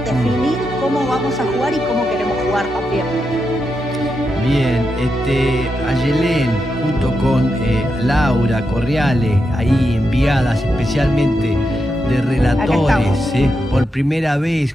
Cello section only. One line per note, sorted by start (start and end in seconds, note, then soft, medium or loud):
0.08 0.24 E4 medium
0.24 0.92 F#4 medium
0.91 1.41 A4 medium
1.43 1.59 G4 medium
1.58 2.94 F#4 medium
2.93 3.61 E4 medium
3.61 4.27 D4 medium
4.28 4.96 E4 medium
4.96 5.62 F#4 medium
5.63 6.98 E4 medium
6.98 8.97 G3 medium
9.69 9.75 A2 medium
10.03 10.09 A2 soft
10.19 10.25 A2 medium
10.36 10.42 A2 soft
10.54 10.60 A2 soft
10.69 10.76 A2 medium
10.87 10.93 A2 soft
11.03 11.10 A2 medium
11.20 11.27 A2 soft
11.37 11.43 A2 soft
11.54 11.61 A2 medium
11.71 11.78 A2 soft
11.87 11.93 A2 soft
12.03 12.10 A2 medium
12.22 12.28 A2 soft
12.37 12.44 G2 medium
12.71 12.78 G2 soft
12.88 12.95 G2 medium
13.05 13.12 G2 soft
13.22 13.29 G2 soft
13.38 13.45 G2 medium
13.56 13.62 G2 soft
13.73 13.79 G2 medium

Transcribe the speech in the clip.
Mm. Definir cómo vamos a jugar y cómo queremos jugar también. Bien, este, Ayelén, junto con eh, Laura Corriales, ahí enviadas especialmente de relatores, eh, por primera vez.